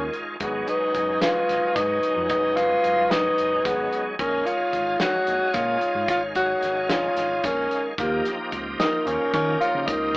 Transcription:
Already playing: D#3 G#3 C#4 F4 A#4
0.13 closed hi-hat
0.40 G#1 D#3 F#3 G#3 B3 C#4 G#4, kick, closed hi-hat
0.68 D#4 B4, closed hi-hat
0.95 F#1, kick, closed hi-hat
1.22 F4 B4, snare, closed hi-hat
1.49 G#1, snare, closed hi-hat
1.76 G#2 D#4 B4, kick, snare, closed hi-hat
2.03 closed hi-hat
2.16 F2
2.29 F#1 D#4 B4, kick, closed hi-hat
2.57 F4 B4, kick, snare, closed hi-hat
2.83 F#1, closed hi-hat
3.11 D#4 B4, snare, closed hi-hat
3.38 F#1, closed hi-hat
3.65 G#1 B3 G#4, kick, snare, closed hi-hat
3.92 closed hi-hat
4.19 A#1 D#3 G#3 C#4 A#4 F5, kick, closed hi-hat
4.46 F4 C#5, closed hi-hat
4.73 G#1, kick, closed hi-hat
5.00 F#4 C#5, snare, closed hi-hat
5.27 A#1, closed hi-hat
5.54 A#2 F4 C#5, kick, snare, closed hi-hat
5.81 closed hi-hat
5.95 G#2
6.08 G#1 F4 C#5, kick, closed hi-hat
6.35 F#4 C#5, kick, closed hi-hat
6.62 G#1, snare, closed hi-hat
6.90 F4 C#5, snare, closed hi-hat
7.16 G#1, snare, closed hi-hat
7.44 A#1 C#4 A#4, kick, snare, closed hi-hat
7.71 closed hi-hat
7.98 D#2 F3 A#3 D#4 G4, kick, closed hi-hat
8.25 snare, closed hi-hat
8.52 C#2, kick, closed hi-hat
8.79 D#4 A#4, snare, closed hi-hat
9.06 D#2 C#4 A#4, closed hi-hat
9.33 D#3 C#4 A#4, kick, closed hi-hat
9.60 F4 C#5, closed hi-hat
9.75 C#3
9.87 C#2 D#4 A#4, kick, closed hi-hat

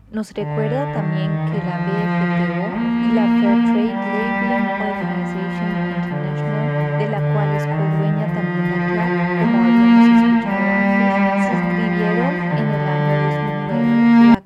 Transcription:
0.38 D3
0.94 D#3
1.51 F3
2.77 A#3
3.92 G3
5.00 F3
6.12 D3
7.17 D3
7.72 D#3
8.25 F3
9.43 A#3
10.49 G3
11.50 F3
12.51 D3
13.69 A#3

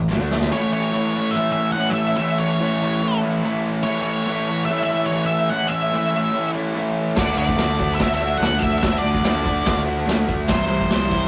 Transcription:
0.08 G1 G2 D3, snare
0.19 D2 D3 A3 D4
0.31 snare
0.41 snare
0.51 A2 E3 A3 C#4 E4 C#5
0.73 C#5
0.91 A2 E3 A3 C#4 E4
1.13 A3 C#4 E4
1.31 E5
1.35 E3 A3 C#4 E4
1.52 E4 E5
1.58 A3 C#4
1.72 E3 A3 F#5
1.77 C#4 E4
1.90 C#5 E5
2.17 A2 E3 A3 C#4 E5
2.21 E4
2.40 C#5
2.60 A2 E3 A3 C#4 E4
2.82 A3 C#4 E4
3.01 E3 A3 C#4 E4
3.21 A3 C#4 E4
3.43 E3 A3 C#4 E4
3.83 A2 E3 A3 C#4 E4 C#5
4.03 C#5
4.27 A2 E3 A3 C#4 E4
4.48 A3 C#4 E4
4.65 E3 E5
4.70 A3 C#4 E4
4.84 E5
4.89 A3 C#4 E4
5.06 E3 C#5
5.11 A3 C#4 E4
5.26 E5
5.50 A2 E3 A3 C#4 E4 F#5
5.68 E5
5.92 A2 E3 A3 C#4 E4
6.12 A3 C#4 E4
6.32 E3 A3 C#4 E4
6.52 A3 C#4 E4
6.74 E3 A3 C#4 E4
7.15 D2 D3 A3 D4 F#4 D5, kick, snare, crash
7.37 D2 D5
7.49 kick
7.56 D2 D3 A3 D4 F#4, snare, open hi-hat
7.77 A3 D4 F#4, kick
7.95 D3 E5
8.00 D2 A3 D4 F#4, kick, snare, open hi-hat
8.15 E5
8.20 A3 D4 F#4
8.38 D2 D3 F#5
8.42 A3 D4 F#4, snare, open hi-hat
8.59 D2 E5, kick
8.78 D3 E5
8.83 D2 A3 D4 F#4, kick, snare, open hi-hat
8.98 D5
9.04 D2
9.15 kick
9.23 D2 D3 A3 D4 F#4, snare, open hi-hat
9.44 A3 D4 F#4, kick
9.65 D2 D3 A3 D4 F#4, kick, snare, open hi-hat
9.86 A3 D4 F#4
10.06 D2 D3 A3 D4 F#4, snare, open hi-hat
10.28 D2, kick
10.48 C2 C3 E3 G3 C4 E4 C5, kick, snare, open hi-hat
10.69 C2 C5
10.81 kick
10.89 C2 C3 E3 G3 C4, snare, open hi-hat
10.93 E4
11.11 G3 C4 E4, kick

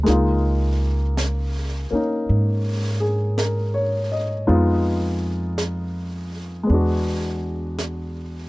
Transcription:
0.03 C#2 G#3 A#3 D#4, brush sweep, snare
0.09 F4
1.17 brush sweep, snare, hi-hat pedal
1.91 A#3 C#4 D#4, muted upright bass stroke
2.28 G#2, brush sweep
3.00 G#4
3.38 A#4, brush sweep, snare, hi-hat pedal
3.74 C#5
4.12 D#5
4.47 F2 G#3 B3 D#4 F4, brush sweep
5.58 brush sweep, snare, hi-hat pedal
6.63 G#3 B3
6.69 E2 D4, brush sweep
6.74 F#4
7.78 brush sweep, snare, hi-hat pedal

